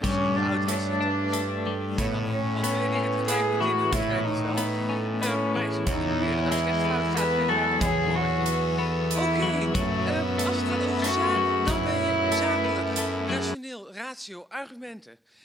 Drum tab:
HH |x-x-x-|x-x-x-|x-x-x-|x-x-x-|
BD |o-----|o-----|o-----|o-----|

HH |x-x-x-|x-x-x-|x-x-x-|
BD |o-----|o-----|o-----|